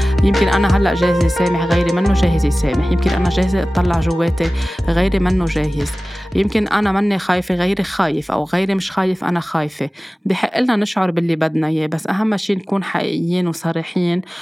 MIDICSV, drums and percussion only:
0, 0, Header, 1, 2, 480
1, 0, Start_track
1, 0, Tempo, 681818
1, 1450, Time_signature, 4, 2, 24, 8
1, 8271, End_track
2, 0, Start_track
2, 0, Title_t, "Drums"
2, 10, Note_on_c, 9, 42, 53
2, 80, Note_off_c, 9, 42, 0
2, 130, Note_on_c, 9, 36, 105
2, 200, Note_off_c, 9, 36, 0
2, 250, Note_on_c, 9, 39, 114
2, 320, Note_off_c, 9, 39, 0
2, 370, Note_on_c, 9, 42, 66
2, 441, Note_off_c, 9, 42, 0
2, 490, Note_on_c, 9, 36, 117
2, 490, Note_on_c, 9, 42, 53
2, 560, Note_off_c, 9, 36, 0
2, 560, Note_off_c, 9, 42, 0
2, 850, Note_on_c, 9, 36, 105
2, 850, Note_on_c, 9, 42, 67
2, 920, Note_off_c, 9, 36, 0
2, 920, Note_off_c, 9, 42, 0
2, 1030, Note_on_c, 9, 42, 53
2, 1101, Note_off_c, 9, 42, 0
2, 1210, Note_on_c, 9, 36, 114
2, 1210, Note_on_c, 9, 39, 110
2, 1280, Note_off_c, 9, 36, 0
2, 1280, Note_off_c, 9, 39, 0
2, 1330, Note_on_c, 9, 42, 67
2, 1400, Note_off_c, 9, 42, 0
2, 1450, Note_on_c, 9, 42, 53
2, 1521, Note_off_c, 9, 42, 0
2, 1570, Note_on_c, 9, 36, 111
2, 1640, Note_off_c, 9, 36, 0
2, 1810, Note_on_c, 9, 42, 66
2, 1881, Note_off_c, 9, 42, 0
2, 1930, Note_on_c, 9, 36, 118
2, 1930, Note_on_c, 9, 42, 51
2, 2001, Note_off_c, 9, 36, 0
2, 2001, Note_off_c, 9, 42, 0
2, 2170, Note_on_c, 9, 39, 117
2, 2241, Note_off_c, 9, 39, 0
2, 2290, Note_on_c, 9, 36, 104
2, 2290, Note_on_c, 9, 42, 67
2, 2361, Note_off_c, 9, 36, 0
2, 2361, Note_off_c, 9, 42, 0
2, 2411, Note_on_c, 9, 42, 51
2, 2481, Note_off_c, 9, 42, 0
2, 2650, Note_on_c, 9, 36, 113
2, 2710, Note_off_c, 9, 36, 0
2, 2710, Note_on_c, 9, 36, 91
2, 2770, Note_off_c, 9, 36, 0
2, 2770, Note_on_c, 9, 36, 74
2, 2770, Note_on_c, 9, 42, 67
2, 2830, Note_off_c, 9, 36, 0
2, 2830, Note_on_c, 9, 36, 61
2, 2841, Note_off_c, 9, 42, 0
2, 2890, Note_on_c, 9, 42, 52
2, 2901, Note_off_c, 9, 36, 0
2, 2961, Note_off_c, 9, 42, 0
2, 3010, Note_on_c, 9, 36, 102
2, 3081, Note_off_c, 9, 36, 0
2, 3130, Note_on_c, 9, 39, 118
2, 3201, Note_off_c, 9, 39, 0
2, 3250, Note_on_c, 9, 42, 67
2, 3321, Note_off_c, 9, 42, 0
2, 3370, Note_on_c, 9, 36, 118
2, 3371, Note_on_c, 9, 42, 52
2, 3441, Note_off_c, 9, 36, 0
2, 3441, Note_off_c, 9, 42, 0
2, 3730, Note_on_c, 9, 36, 104
2, 3730, Note_on_c, 9, 42, 66
2, 3800, Note_off_c, 9, 36, 0
2, 3801, Note_off_c, 9, 42, 0
2, 3851, Note_on_c, 9, 42, 48
2, 3910, Note_off_c, 9, 42, 0
2, 3910, Note_on_c, 9, 42, 40
2, 3970, Note_off_c, 9, 42, 0
2, 3970, Note_on_c, 9, 42, 32
2, 4030, Note_off_c, 9, 42, 0
2, 4030, Note_on_c, 9, 42, 27
2, 4090, Note_on_c, 9, 36, 118
2, 4090, Note_on_c, 9, 39, 110
2, 4101, Note_off_c, 9, 42, 0
2, 4130, Note_off_c, 9, 39, 0
2, 4130, Note_on_c, 9, 39, 92
2, 4160, Note_off_c, 9, 36, 0
2, 4170, Note_off_c, 9, 39, 0
2, 4170, Note_on_c, 9, 39, 77
2, 4210, Note_off_c, 9, 39, 0
2, 4210, Note_on_c, 9, 39, 63
2, 4210, Note_on_c, 9, 42, 66
2, 4250, Note_off_c, 9, 39, 0
2, 4250, Note_on_c, 9, 39, 52
2, 4280, Note_off_c, 9, 42, 0
2, 4291, Note_off_c, 9, 39, 0
2, 4291, Note_on_c, 9, 39, 42
2, 4330, Note_on_c, 9, 42, 51
2, 4361, Note_off_c, 9, 39, 0
2, 4401, Note_off_c, 9, 42, 0
2, 4450, Note_on_c, 9, 36, 97
2, 4520, Note_off_c, 9, 36, 0
2, 4530, Note_on_c, 9, 36, 83
2, 4600, Note_off_c, 9, 36, 0
2, 4610, Note_on_c, 9, 36, 66
2, 4680, Note_off_c, 9, 36, 0
2, 4691, Note_on_c, 9, 42, 64
2, 4761, Note_off_c, 9, 42, 0
2, 4810, Note_on_c, 9, 36, 123
2, 4810, Note_on_c, 9, 42, 49
2, 4880, Note_off_c, 9, 36, 0
2, 4881, Note_off_c, 9, 42, 0
2, 5170, Note_on_c, 9, 36, 106
2, 5170, Note_on_c, 9, 42, 64
2, 5240, Note_off_c, 9, 36, 0
2, 5240, Note_off_c, 9, 42, 0
2, 5290, Note_on_c, 9, 42, 47
2, 5361, Note_off_c, 9, 42, 0
2, 5530, Note_on_c, 9, 36, 118
2, 5600, Note_off_c, 9, 36, 0
2, 5650, Note_on_c, 9, 42, 58
2, 5720, Note_off_c, 9, 42, 0
2, 5730, Note_on_c, 9, 42, 47
2, 5770, Note_off_c, 9, 42, 0
2, 5770, Note_on_c, 9, 42, 49
2, 5810, Note_off_c, 9, 42, 0
2, 5810, Note_on_c, 9, 42, 38
2, 5881, Note_off_c, 9, 42, 0
2, 5890, Note_on_c, 9, 36, 103
2, 5960, Note_off_c, 9, 36, 0
2, 6010, Note_on_c, 9, 39, 114
2, 6081, Note_off_c, 9, 39, 0
2, 6130, Note_on_c, 9, 42, 60
2, 6200, Note_off_c, 9, 42, 0
2, 6250, Note_on_c, 9, 36, 111
2, 6250, Note_on_c, 9, 42, 47
2, 6280, Note_off_c, 9, 36, 0
2, 6280, Note_on_c, 9, 36, 91
2, 6310, Note_off_c, 9, 36, 0
2, 6310, Note_on_c, 9, 36, 74
2, 6320, Note_off_c, 9, 42, 0
2, 6340, Note_off_c, 9, 36, 0
2, 6340, Note_on_c, 9, 36, 62
2, 6370, Note_off_c, 9, 36, 0
2, 6370, Note_on_c, 9, 36, 49
2, 6400, Note_off_c, 9, 36, 0
2, 6400, Note_on_c, 9, 36, 40
2, 6430, Note_off_c, 9, 36, 0
2, 6430, Note_on_c, 9, 36, 33
2, 6460, Note_off_c, 9, 36, 0
2, 6460, Note_on_c, 9, 36, 26
2, 6530, Note_off_c, 9, 36, 0
2, 6610, Note_on_c, 9, 36, 100
2, 6610, Note_on_c, 9, 42, 27
2, 6650, Note_off_c, 9, 42, 0
2, 6650, Note_on_c, 9, 42, 37
2, 6680, Note_off_c, 9, 36, 0
2, 6690, Note_off_c, 9, 42, 0
2, 6690, Note_on_c, 9, 42, 48
2, 6730, Note_off_c, 9, 42, 0
2, 6730, Note_on_c, 9, 42, 48
2, 6800, Note_off_c, 9, 42, 0
2, 7090, Note_on_c, 9, 42, 58
2, 7160, Note_off_c, 9, 42, 0
2, 8271, End_track
0, 0, End_of_file